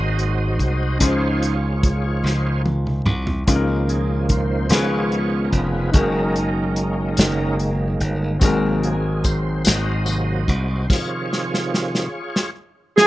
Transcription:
Already playing: G#1 G#2 F#3 G#3 A#3 C4 D#4 F#4 G#4 A#4 C5 D#5
0.19 closed hi-hat
0.59 C2, kick, closed hi-hat
0.99 C#2 C#3 F3 C#4 D#4 F4 G#4 C5, kick, closed hi-hat
1.03 D#3 F4 C5 C#5
1.43 closed hi-hat
1.83 kick, closed hi-hat
2.24 C#2 F3 D#4 C5, snare
2.66 high tom
2.87 mid tom
3.05 C2, mid tom
3.27 floor tom
3.47 C#2 C#3 D#3 F3 A#3 C#4 D#4 F4 G#4, kick, closed hi-hat
3.55 A#4
3.89 G#4, closed hi-hat
4.29 C5, kick, closed hi-hat
4.69 C#2 C#3 D#3 F3 G#3 B3 C#4 F4 G#4 B4 C#5, snare, closed hi-hat
5.12 closed hi-hat
5.45 A#4
5.52 F1 B4, kick, closed hi-hat
5.92 F#1 D#3 F#3 G#3 A#3 D#4 F#4 G#4 A#4, kick, closed hi-hat
5.96 C#4 A#4
6.36 closed hi-hat
6.76 closed hi-hat
7.17 F#1, snare, closed hi-hat
7.59 closed hi-hat
8.00 G1, closed hi-hat
8.40 G#1 G#2 C3 F#3 G#3 A#3 C4 F#4 G#4, kick, closed hi-hat, tambourine
8.45 A#4
8.83 G#4, closed hi-hat
9.24 C5, kick, closed hi-hat, tambourine
9.64 G#1 F#4 C5 D#5, snare, closed hi-hat, tambourine
10.05 C3 F#3 A#3, closed hi-hat, tambourine
10.48 C2, kick, closed hi-hat
10.81 C5
10.88 C3 D#3 F3 F4 G#4 C#5, kick, crash
10.92 snare
11.33 snare
11.54 snare
11.74 snare
11.95 snare
12.36 snare
12.96 D#3 F3 C4 G#4, snare

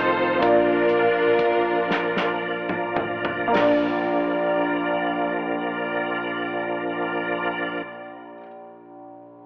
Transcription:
Already playing: A1 D#3 F3 C4 D#4 F4 A4 C5
0.39 A#1 A#2 A#3 D4, kick, closed hi-hat
0.44 A#3 D4 F4 A#4 D5
0.89 closed hi-hat
1.39 kick, closed hi-hat
1.91 snare
2.17 snare
2.69 mid tom
2.96 A1, mid tom
3.25 floor tom
3.48 A#3
3.52 A#1 F3 A#3 D4, snare, open hi-hat
3.57 F4
3.62 D5

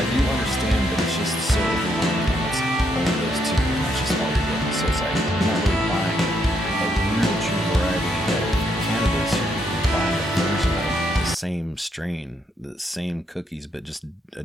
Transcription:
Already playing: C2 C3 E3 G3 A3 C4 E4 G4 C5 E5 C6 D6
0.17 C2 C3 E3 G3 C4 E4 C5, kick, open hi-hat
0.32 B3
0.43 C2 G3 C4 E4 C5, open hi-hat
0.70 G3 C4 E4 C5, kick, open hi-hat
0.95 E2 C3 E3 G3 C4 E4 C5, snare, open hi-hat
1.12 snare
1.21 G3 C4 E4 C5, open hi-hat
1.47 D2 D3 F#3 A3 D4 E4 F#4 A4 F#5 E6, kick, crash
1.74 D2 D4 F#4 A4, open hi-hat
1.89 E4
1.99 D2 D3 F#3 A3 D4 F#4 A4, snare, open hi-hat
2.03 A3 D4
2.27 D3 F#3 A3 D4 F#4 A4, kick, open hi-hat
2.32 F#4
2.41 G4
2.53 C3 A3 D4 F#4 A4, open hi-hat
2.78 C3 F#3 A3 D4 F#4 A4, kick, open hi-hat
2.94 C4
3.04 D2 D3 A3 D4 F#4 A4, snare, open hi-hat
3.20 D4
3.30 D2 F#3 A3 D4 F#4 A4, open hi-hat
3.57 C3 D3 F#3 A3 C4 D4 F#4 A4 C6, kick, open hi-hat
3.71 B3
3.83 C2 D4 F#4 A4, open hi-hat
4.08 D2 D3 F#3 A3 D4 F#4 A4, snare, open hi-hat
4.35 D2 D3 F#3 A3 D4 F#4 A4, kick, open hi-hat
4.48 B3
4.60 D2 A3 C4 D4 F#4 A4, high tom
4.87 F#3 A3 D4 F#4 A4, kick
5.13 D2 D3 A3 D4 F#4 A4, snare
5.28 mid tom
5.40 F#3 A3 D4 F#4 A4, snare
5.54 snare
5.65 A1 A2 E3 A3 C#4 E4 A4 C#5 B5, kick, crash
5.92 A1 A3 C#4 E4 A4, open hi-hat
6.05 E4
6.16 A1 E3 A3 C#4 E4 A4, snare, open hi-hat
6.21 C#4
6.43 A2 E3 A3 C#4 E4 A4, kick, open hi-hat
6.57 G4
6.68 G2 A3 C#4 E4 A4, open hi-hat
6.95 G2 A3 C#4 E4 A4, kick, open hi-hat
7.11 C#4
7.20 A1 A2 E3 A3 C#4 E4 A4, snare, open hi-hat
7.30 C#4
7.37 D4, snare
7.47 A1 A3 C#4 E4 A4, open hi-hat
7.74 G2 A2 E3 A3 C#4 E4 A4 C#6, kick, open hi-hat
7.90 B3
7.99 G1 C#4 E4 A4, open hi-hat
8.03 A3
8.26 A1 E3 A3 C#4 E4 A4, snare, open hi-hat
8.53 A1 A2 E3 A3 C#4 E4 A4, kick, open hi-hat
8.69 B3
8.78 A1 A3 C#4 E4 A4, open hi-hat
8.83 C#4
9.05 A3 C#4 E4 A4, kick, open hi-hat
9.31 A1 A2 E3 A3 C#4 E4 A4, snare, open hi-hat
9.57 G1 G2 D3 G3 B3 D4 G4 D5 B5 D6, open hi-hat
9.83 G1 G2 D3 G3 B3 D4 E4, kick, crash
10.10 G1 G3 B3 D4, open hi-hat
10.22 E4
10.35 G1 D3 G3 B3 D4, snare, open hi-hat
10.62 G2 D3 G3 B3 D4, kick, open hi-hat
10.77 G4
10.89 E2 D3 G3 B3 D4, open hi-hat
11.15 E2 G3 B3 D4, kick, open hi-hat
11.28 C4

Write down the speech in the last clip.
I do understand, but it's just so overwhelming when it's only those two and that's just all you're getting. So it's like you're not really buying a real true variety of cannabis. You're you're buying a version of the same strain, the same cookies, but just a